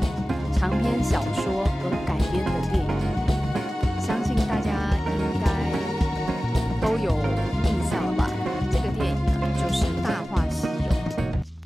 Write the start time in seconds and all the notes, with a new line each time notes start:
Already playing: C3 F#3 G#3 A#3 D#4 F#4 F#5
0.02 C2, kick, snare, closed hi-hat, tambourine, muted conga, high conga
0.17 muted clean electric guitar stroke, closed hi-hat, low conga
0.29 C#2 C#3 F3 C4 F4 G#4 C5 F5, open hi-hat, tambourine, muted conga, low conga
0.45 muted clean electric guitar stroke, closed hi-hat
0.56 C#2, muted clean electric guitar stroke, kick, closed hi-hat, tambourine, muted conga
0.72 C4 F4 G#4 C5, closed hi-hat
0.84 C4 F4 G#4 C5, open hi-hat, tambourine
0.99 C2, muted clean electric guitar stroke, closed hi-hat
1.11 G#2, muted clean electric guitar stroke, kick, snare, closed hi-hat, tambourine
1.26 muted clean electric guitar stroke, closed hi-hat, high conga
1.38 C4 F4 G#4 C5, open hi-hat, tambourine, muted conga, low conga
1.53 muted clean electric guitar stroke, closed hi-hat
1.65 C#3, muted clean electric guitar stroke, kick, closed hi-hat, tambourine
1.80 muted clean electric guitar stroke, closed hi-hat
1.92 C4 F4 G#4 D#5, open hi-hat, muted conga, high conga
2.07 C#2, muted clean electric guitar stroke, closed hi-hat
2.19 C#2 G#4 G#5, kick, snare, closed hi-hat, tambourine, high conga
2.34 muted clean electric guitar stroke, closed hi-hat, low conga
2.46 F1 C4 F4 G#4 C5, open hi-hat, tambourine, muted conga, high conga, low conga
2.62 muted clean electric guitar stroke, closed hi-hat
2.74 F#1 F#3 A#3 F#4 F#5, muted clean electric guitar stroke, kick, closed hi-hat, tambourine, muted conga
2.89 G#3 C#4 F4 A#4, closed hi-hat
3.00 G#3 C#4 F4 A#4, open hi-hat, tambourine, muted conga
3.17 A#1, closed hi-hat
3.28 C#2, muted clean electric guitar stroke, kick, snare, closed hi-hat, tambourine, muted conga
3.43 muted clean electric guitar stroke, closed hi-hat, high conga
3.55 G#3 C#4 F4 A#4, open hi-hat, tambourine, low conga
3.70 muted clean electric guitar stroke, closed hi-hat
3.83 F#2, muted clean electric guitar stroke, kick, closed hi-hat, tambourine
3.97 muted clean electric guitar stroke, closed hi-hat
4.10 G#3 C#4 F4 C5, open hi-hat, tambourine, muted conga, high conga
4.25 C#2, muted clean electric guitar stroke, closed hi-hat
4.37 C#2, muted clean electric guitar stroke, kick, snare, closed hi-hat, tambourine, muted conga, high conga
4.52 G#3 C#4 F4 A#4, closed hi-hat, low conga
4.64 D2 G#3 C#4 F4 A#4, open hi-hat, tambourine, muted conga, low conga
4.79 muted clean electric guitar stroke, closed hi-hat
4.91 D#2 D#3 C#4 F#4 A#4 A#5, muted clean electric guitar stroke, kick, closed hi-hat, muted conga
5.06 F#3 C#4 D#4 A#4, closed hi-hat
5.18 F#3 C#4 D#4 A#4, open hi-hat, tambourine, muted conga
5.34 F#2, muted clean electric guitar stroke, closed hi-hat
5.45 D#2, muted clean electric guitar stroke, kick, snare, closed hi-hat, tambourine
5.61 muted clean electric guitar stroke, closed hi-hat, high conga
5.72 F#3 C#4 D#4 A#4, open hi-hat, tambourine, muted conga, low conga
5.88 muted clean electric guitar stroke, closed hi-hat
6.01 D#3, muted clean electric guitar stroke, kick, closed hi-hat, tambourine, muted conga
6.15 muted clean electric guitar stroke, closed hi-hat
6.27 F#3 C#4 D#4 C5, open hi-hat, tambourine, high conga
6.42 A#2, muted clean electric guitar stroke, closed hi-hat
6.54 A#1, kick, snare, closed hi-hat, tambourine, muted conga, high conga
6.70 muted clean electric guitar stroke, closed hi-hat, low conga
6.82 G1 F#3 C#4 D#4 A#4, open hi-hat, tambourine, muted conga, low conga
6.98 muted clean electric guitar stroke, closed hi-hat
7.09 G#1 C3 F#3 G#3 D#4 F4 F5, muted clean electric guitar stroke, kick, closed hi-hat, tambourine
7.24 F#3 C4 F4 A#4, closed hi-hat
7.36 F#3 C4 F4 A#4, open hi-hat, tambourine, muted conga
7.52 C2, closed hi-hat
7.64 D#2, muted clean electric guitar stroke, kick, snare, closed hi-hat, tambourine
7.80 muted clean electric guitar stroke, closed hi-hat, high conga
7.91 F#3 C4 F4 F#4 A#4 F#5, open hi-hat, tambourine, low conga
8.07 muted clean electric guitar stroke, closed hi-hat
8.18 G#2, muted clean electric guitar stroke, kick, closed hi-hat, tambourine, muted conga
8.34 muted clean electric guitar stroke, closed hi-hat
8.46 F#3 C4 F4 C5, open hi-hat, high conga
8.61 C2, closed hi-hat
8.72 C2, kick, snare, closed hi-hat, tambourine, muted conga, high conga
8.88 muted clean electric guitar stroke, closed hi-hat, low conga
9.00 C#2 C#3 F3 G#3 C4 C#4 F4 C5 F5, open hi-hat, tambourine, low conga
9.16 muted clean electric guitar stroke, closed hi-hat
9.27 C#2, muted clean electric guitar stroke, kick, closed hi-hat, tambourine, muted conga
9.42 G#3 C#4 F4 C5, closed hi-hat
9.54 G#3 C#4 F4 C5, open hi-hat, tambourine, muted conga
9.69 C2, muted clean electric guitar stroke, closed hi-hat
9.81 F2, muted clean electric guitar stroke, kick, snare, closed hi-hat, tambourine, muted conga
9.97 muted clean electric guitar stroke, closed hi-hat, high conga
10.08 G#3 C#4 F4 C5, open hi-hat, tambourine, low conga
10.24 muted clean electric guitar stroke, closed hi-hat
10.36 D#2 F#3 A#3 D#4 F#4 D#5, muted clean electric guitar stroke, kick, closed hi-hat, tambourine, muted conga
10.51 muted clean electric guitar stroke, closed hi-hat
10.63 A#3 D#4 F#4 D#5, open hi-hat, muted conga, high conga
10.78 C#2, muted clean electric guitar stroke, closed hi-hat
10.91 A#1, kick, snare, tambourine, muted conga, high conga
11.06 muted clean electric guitar stroke, high tom, low conga
11.18 E1 A#3 D#4 F#4 C#5, mid tom, tambourine, high conga, low conga
11.33 F1, muted clean electric guitar stroke, floor tom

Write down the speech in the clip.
长篇小说而改编的电影，相信大家应该都有印象了吧？这个电影呢，就是《大话西游》。